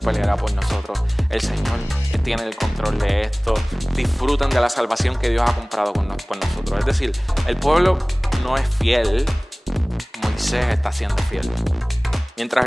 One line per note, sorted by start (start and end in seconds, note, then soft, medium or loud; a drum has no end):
0.00 0.36 A#1 loud
0.00 closed hi-hat medium
0.00 open hi-hat loud
0.00 shaker medium
0.14 closed hi-hat medium
0.14 shaker soft
0.24 kick loud
0.24 closed hi-hat medium
0.24 shaker soft
0.38 0.60 A#1 loud
0.38 open hi-hat medium
0.47 finger snap medium
0.47 closed hi-hat medium
0.47 open hi-hat loud
0.47 shaker medium
0.62 0.70 A#1 loud
0.62 finger snap medium
0.62 closed hi-hat medium
0.62 shaker soft
0.71 kick loud
0.71 snare loud
0.71 clap loud
0.71 closed hi-hat medium
0.71 shaker soft
0.86 closed hi-hat medium
0.95 1.41 A#1 loud
0.95 closed hi-hat medium
0.95 open hi-hat loud
0.95 shaker medium
1.09 closed hi-hat medium
1.09 shaker soft
1.19 kick loud
1.19 closed hi-hat medium
1.19 reverse cymbal medium
1.19 shaker soft
1.33 closed hi-hat medium
1.43 1.89 G#1 loud
1.43 closed hi-hat medium
1.43 open hi-hat loud
1.43 shaker medium
1.57 closed hi-hat medium
1.57 shaker soft
1.66 kick loud
1.66 snare loud
1.66 clap loud
1.66 closed hi-hat medium
1.66 shaker soft
1.81 closed hi-hat soft
1.90 2.13 C#2 loud
1.90 closed hi-hat medium
1.90 open hi-hat loud
1.90 shaker medium
2.05 closed hi-hat medium
2.05 shaker soft
2.14 2.36 F1 medium
2.14 kick loud
2.14 closed hi-hat medium
2.14 shaker soft
2.29 closed hi-hat soft
2.38 finger snap medium
2.38 closed hi-hat medium
2.38 open hi-hat loud
2.38 shaker medium
2.52 finger snap medium
2.52 closed hi-hat medium
2.52 closed hi-hat soft
2.52 shaker soft
2.61 2.98 D#1 loud
2.61 kick loud
2.61 snare loud
2.61 clap loud
2.61 closed hi-hat medium
2.61 shaker soft
2.76 closed hi-hat medium
2.86 finger snap medium
2.86 closed hi-hat medium
2.86 open hi-hat loud
2.86 shaker medium
3.00 3.45 G#1 loud
3.00 closed hi-hat medium
3.00 shaker soft
3.09 kick loud
3.09 closed hi-hat medium
3.09 shaker soft
3.24 closed hi-hat medium
3.33 snare soft
3.33 closed hi-hat medium
3.33 open hi-hat loud
3.33 shaker medium
3.47 3.69 D#1 loud
3.47 closed hi-hat medium
3.47 shaker soft
3.57 kick loud
3.57 snare loud
3.57 clap loud
3.57 closed hi-hat medium
3.57 shaker soft
3.71 3.79 F1 loud
3.71 closed hi-hat soft
3.81 4.17 F1 loud
3.81 closed hi-hat medium
3.81 open hi-hat loud
3.81 shaker medium
3.95 closed hi-hat medium
3.95 shaker soft
4.05 kick loud
4.05 closed hi-hat medium
4.05 shaker soft
4.19 4.41 F1 loud
4.19 open hi-hat medium
4.28 finger snap medium
4.28 closed hi-hat medium
4.28 open hi-hat loud
4.28 shaker medium
4.43 4.51 F1 loud
4.43 finger snap medium
4.43 closed hi-hat medium
4.43 shaker soft
4.52 kick loud
4.52 snare loud
4.52 clap loud
4.52 closed hi-hat loud
4.52 shaker soft
4.67 closed hi-hat medium
4.76 closed hi-hat medium
4.76 open hi-hat loud
4.76 shaker medium
4.90 closed hi-hat medium
4.90 shaker soft
5.00 5.12 F2 loud
5.00 kick loud
5.00 closed hi-hat medium
5.00 shaker soft
5.14 5.60 G#1 loud
5.14 closed hi-hat medium
5.24 closed hi-hat medium
5.24 open hi-hat loud
5.24 shaker medium
5.38 closed hi-hat medium
5.38 shaker soft
5.47 kick loud
5.47 snare loud
5.47 clap loud
5.47 closed hi-hat medium
5.47 shaker soft
5.62 closed hi-hat soft
5.71 closed hi-hat medium
5.71 open hi-hat loud
5.71 shaker medium
5.86 closed hi-hat medium
5.86 shaker soft
5.95 6.17 F1 loud
5.95 kick loud
5.95 closed hi-hat medium
5.95 shaker soft
6.10 closed hi-hat soft
6.19 finger snap medium
6.19 closed hi-hat medium
6.19 open hi-hat loud
6.19 shaker medium
6.33 finger snap medium
6.33 closed hi-hat soft
6.33 closed hi-hat medium
6.33 shaker soft
6.43 6.79 D#1 loud
6.43 kick loud
6.43 snare loud
6.43 clap loud
6.43 closed hi-hat loud
6.43 shaker soft
6.57 closed hi-hat medium
6.67 closed hi-hat medium
6.67 open hi-hat loud
6.67 shaker medium
6.81 7.26 G#1 loud
6.81 closed hi-hat medium
6.81 shaker soft
6.90 kick loud
6.90 closed hi-hat medium
6.90 shaker soft
7.05 closed hi-hat medium
7.14 snare soft
7.14 closed hi-hat medium
7.14 open hi-hat loud
7.14 shaker medium
7.28 7.50 D#1 loud
7.28 closed hi-hat medium
7.28 shaker soft
7.38 kick loud
7.38 snare loud
7.38 clap loud
7.38 closed hi-hat medium
7.38 shaker soft
7.52 7.60 F1 loud
7.52 closed hi-hat soft
7.62 7.98 F1 loud
7.62 closed hi-hat medium
7.62 open hi-hat loud
7.62 shaker medium
7.76 closed hi-hat medium
7.76 shaker soft
7.86 kick loud
7.86 closed hi-hat loud
7.86 shaker soft
8.00 8.22 F1 loud
8.00 open hi-hat medium
8.09 finger snap medium
8.09 closed hi-hat medium
8.09 open hi-hat loud
8.09 shaker medium
8.24 8.32 F1 loud
8.24 finger snap medium
8.24 closed hi-hat medium
8.24 shaker soft
8.33 8.55 D#1 medium
8.33 kick loud
8.33 snare loud
8.33 clap loud
8.33 closed hi-hat medium
8.33 shaker soft
8.47 closed hi-hat medium
8.57 9.03 G#1 loud
8.57 finger snap medium
8.57 closed hi-hat medium
8.57 open hi-hat loud
8.57 shaker medium
8.71 closed hi-hat medium
8.71 shaker soft
8.81 kick loud
8.81 closed hi-hat medium
8.81 shaker soft
8.95 closed hi-hat medium
9.05 9.41 F1 loud
9.05 closed hi-hat medium
9.05 open hi-hat loud
9.05 shaker medium
9.19 closed hi-hat medium
9.19 shaker soft
9.28 kick loud
9.28 snare loud
9.28 clap loud
9.28 closed hi-hat medium
9.28 shaker soft
9.43 closed hi-hat soft
9.52 closed hi-hat medium
9.52 open hi-hat loud
9.52 shaker medium
9.67 9.75 F1 medium
9.67 closed hi-hat medium
9.67 shaker soft
9.76 9.98 A#1 loud
9.76 kick loud
9.76 closed hi-hat medium
9.76 shaker soft
9.91 closed hi-hat soft
10.00 finger snap medium
10.00 closed hi-hat medium
10.00 open hi-hat loud
10.00 shaker medium
10.14 finger snap medium
10.14 closed hi-hat medium
10.14 closed hi-hat soft
10.14 shaker soft
10.23 10.60 G#1 loud
10.23 kick loud
10.23 snare loud
10.23 clap loud
10.23 closed hi-hat medium
10.23 shaker soft
10.38 closed hi-hat soft
10.47 finger snap medium
10.47 closed hi-hat medium
10.47 open hi-hat loud
10.47 shaker medium
10.62 11.07 C#2 loud
10.62 closed hi-hat medium
10.62 shaker soft
10.71 kick loud
10.71 closed hi-hat medium
10.71 shaker soft
10.86 closed hi-hat medium
10.95 snare soft
10.95 closed hi-hat medium
10.95 open hi-hat loud
10.95 shaker medium
11.09 11.31 G#1 loud
11.09 closed hi-hat medium
11.09 shaker soft
11.19 kick loud
11.19 snare loud
11.19 clap loud
11.19 closed hi-hat medium
11.19 shaker soft
11.33 11.41 A#1 loud
11.33 closed hi-hat soft
11.43 11.79 A#1 loud
11.43 closed hi-hat medium
11.43 open hi-hat loud
11.43 shaker medium
11.57 closed hi-hat medium
11.57 shaker soft
11.67 kick loud
11.67 closed hi-hat medium
11.67 shaker soft
11.81 12.03 A#1 loud
11.81 open hi-hat medium
11.90 finger snap medium
11.90 closed hi-hat medium
11.90 open hi-hat loud
11.90 shaker medium
12.05 12.13 A#1 loud
12.05 finger snap medium
12.05 closed hi-hat medium
12.05 shaker soft
12.14 kick loud
12.14 snare loud
12.14 clap loud
12.14 closed hi-hat medium
12.14 shaker soft
12.28 closed hi-hat medium
12.38 closed hi-hat medium
12.38 open hi-hat loud
12.38 shaker medium
12.52 closed hi-hat medium
12.52 shaker soft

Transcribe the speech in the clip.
peleará por nosotros, el Señor eh, tiene el control de esto, disfrutan de la salvación que Dios ha comprado por nosotros. Es decir, el pueblo no es fiel, Moisés está siendo fiel. Mientras